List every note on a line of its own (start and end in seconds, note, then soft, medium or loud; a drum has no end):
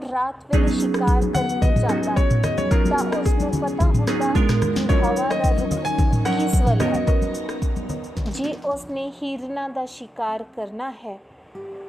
0.53 1.40 F#3 medium
0.53 4.31 F#3 medium
0.53 4.31 B3 medium
0.53 1.41 B3 medium
0.53 4.31 C#4 medium
0.53 1.41 C#4 medium
0.53 1.41 D#4 medium
0.53 4.31 G#4 medium
0.53 1.41 G#4 medium
0.53 kick loud
0.53 shaker medium
0.67 high conga medium
0.67 shaker medium
0.80 shaker medium
0.94 cross-stick loud
0.94 shaker medium
1.07 kick medium
1.07 shaker medium
1.22 high conga medium
1.22 shaker medium
1.34 1.63 F#5 loud
1.34 low conga medium
1.34 shaker medium
1.49 shaker soft
1.62 2.18 D#5 loud
1.62 kick loud
1.62 low conga medium
1.62 shaker medium
1.76 mid tom medium
1.76 high conga medium
1.76 shaker medium
1.89 2.55 F#3 medium
1.89 2.55 B3 medium
1.89 2.56 C#4 medium
1.89 2.56 D#4 medium
1.89 2.56 F#4 medium
1.89 cross-stick medium
1.89 shaker medium
2.03 shaker medium
2.16 2.45 C#5 medium
2.16 kick medium
2.16 shaker medium
2.31 mid tom medium
2.31 shaker medium
2.44 2.58 D#5 medium
2.44 cross-stick loud
2.44 low conga medium
2.44 shaker loud
2.58 2.71 C#5 medium
2.58 high conga medium
2.58 shaker medium
2.71 3.59 F#3 medium
2.71 3.59 B3 medium
2.71 3.59 C#4 medium
2.71 3.59 D#4 medium
2.71 3.59 F4 medium
2.71 3.22 A#4 medium
2.71 kick loud
2.71 shaker medium
2.85 high conga medium
2.85 shaker medium
2.98 shaker medium
3.12 cross-stick loud
3.12 shaker medium
3.25 4.58 G#4 medium
3.25 kick medium
3.25 shaker medium
3.40 high conga medium
3.40 shaker medium
3.53 low conga medium
3.53 shaker medium
3.67 shaker soft
3.80 kick loud
3.80 low conga medium
3.80 shaker medium
3.94 mid tom medium
3.94 high conga medium
3.94 shaker medium
4.07 4.35 F#3 medium
4.07 4.34 B3 medium
4.07 4.35 C#4 medium
4.07 4.35 D#4 medium
4.07 4.35 G#4 medium
4.07 cross-stick medium
4.07 snare medium
4.07 shaker medium
4.21 shaker medium
4.35 4.79 G#3 loud
4.35 4.89 G#3 medium
4.35 4.79 B3 medium
4.35 4.89 B3 medium
4.35 4.89 D4 medium
4.35 4.79 D4 medium
4.35 4.79 F4 medium
4.35 4.89 A#4 medium
4.35 4.79 A#4 loud
4.35 kick medium
4.35 shaker medium
4.49 cross-stick loud
4.49 snare medium
4.49 mid tom medium
4.49 shaker medium
4.62 cross-stick loud
4.62 low conga medium
4.62 shaker medium
4.76 snare medium
4.76 high conga medium
4.76 shaker medium
4.89 6.78 D#3 medium
4.89 4.96 F3 medium
4.89 6.78 C#4 medium
4.89 5.77 C#4 medium
4.89 6.78 D#4 medium
4.89 5.77 D#4 medium
4.89 5.40 F4 medium
4.89 5.77 F4 medium
4.89 5.40 F#4 medium
4.89 5.77 A#4 medium
4.89 5.32 C#5 medium
4.89 5.40 C#5 medium
4.89 5.40 D#5 loud
4.89 kick loud
4.89 shaker medium
4.96 5.80 F#3 medium
5.04 high conga medium
5.04 shaker medium
5.16 shaker medium
5.30 5.87 D#5 loud
5.30 cross-stick loud
5.30 shaker medium
5.44 kick medium
5.44 shaker medium
5.58 high conga medium
5.58 shaker medium
5.71 5.82 F4 medium
5.71 5.82 F#4 medium
5.71 5.82 C#5 medium
5.71 5.82 D#5 medium
5.71 low conga medium
5.71 shaker medium
5.85 6.23 G#5 loud
5.85 shaker medium
5.99 kick loud
5.99 low conga medium
5.99 shaker medium
6.13 mid tom medium
6.13 high conga medium
6.13 shaker medium
6.25 6.81 F3 medium
6.25 6.80 F#3 medium
6.25 6.79 C#4 medium
6.25 6.80 D#4 medium
6.25 6.80 A#4 medium
6.25 6.76 F#5 loud
6.25 cross-stick medium
6.25 shaker medium
6.40 shaker medium
6.53 kick loud
6.53 shaker medium
6.67 mid tom medium
6.67 shaker medium
6.80 7.68 B3 medium
6.80 9.23 B3 medium
6.80 7.68 C#4 medium
6.80 9.23 D#4 medium
6.80 7.68 D#4 medium
6.80 7.68 F#4 medium
6.80 7.05 A#4 medium
6.80 7.68 A#4 medium
6.80 7.05 B4 medium
6.80 7.06 C#5 medium
6.80 7.05 D#5 medium
6.80 7.06 D#5 medium
6.80 9.23 A#5 medium
6.80 cross-stick loud
6.80 low conga medium
6.80 shaker loud
6.94 high conga medium
6.94 shaker medium
7.07 7.58 A#4 loud
7.07 7.58 B4 medium
7.07 7.58 C#5 medium
7.07 8.67 D#5 medium
7.07 7.58 D#5 loud
7.07 kick loud
7.07 shaker medium
7.22 high conga medium
7.22 shaker medium
7.35 shaker medium
7.49 cross-stick loud
7.49 shaker medium
7.62 kick medium
7.62 shaker medium
7.76 high conga medium
7.76 shaker medium
7.89 8.00 A#4 medium
7.89 8.00 B4 medium
7.89 8.00 C#5 medium
7.89 8.00 D#5 medium
7.89 low conga medium
7.89 shaker medium
8.04 shaker soft
8.17 kick loud
8.17 snare medium
8.17 low conga medium
8.17 shaker medium
8.26 snare medium
8.31 high conga medium
8.31 shaker medium
8.35 snare medium
8.44 9.10 B3 medium
8.44 9.10 C#4 medium
8.44 9.10 D#4 medium
8.44 9.10 F#4 medium
8.44 9.10 B4 loud
8.44 snare medium
8.44 shaker medium
8.53 snare medium
8.58 shaker medium
8.62 snare medium
8.71 kick loud
8.71 snare medium
8.71 shaker medium
8.80 snare medium
8.85 shaker medium
8.89 snare loud
8.98 9.24 A#4 medium
8.98 9.24 B4 medium
8.98 9.24 C#5 medium
8.98 9.24 D#5 medium
8.98 snare medium
8.98 open hi-hat medium
8.98 low conga medium
8.98 shaker medium
9.08 snare loud
9.12 high conga medium
9.12 shaker medium
9.17 snare medium